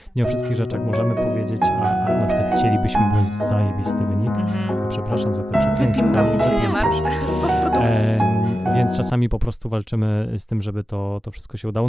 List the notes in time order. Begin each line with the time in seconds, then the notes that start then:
0.24 B2 D#5
0.71 F#3 B3 D#4
0.93 C#5
1.17 F#3 B3 D#4 D#5
1.62 F#2 G#5
1.84 F#5
2.07 F#3 B3 D#4 E5
2.29 D#5
2.52 F#3 B3 D#4 F#5
2.95 G#2 G#5
3.40 G#3 B3 D#4 D#5
3.86 G#3 B3 D#4
4.27 G#2
4.69 G#3 C4 F#4
5.12 G#3 C4 F#4
5.54 C#2 E5
5.98 G#3 B3 E4
6.17 D#5
6.39 G#3 B3 E4 E5
6.83 D#2 A#5
7.05 G#5
7.27 F#3 B3 D#4
7.49 F#5
7.73 F#3 B3 D#4 G#5
8.20 F#2 G#5
8.66 F#3 B3 D#4 F#5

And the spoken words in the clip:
nie o wszystkich rzeczach możemy powiedzieć, a, a na przykład chcielibyśmy, bo jest zajebisty wynik. Mhm. Przepraszam za te przekleństwa. Wypim, nic się nie też. W postprodukcji. Em, więc czasami po prostu walczymy z tym, żeby to, to wszystko się udało.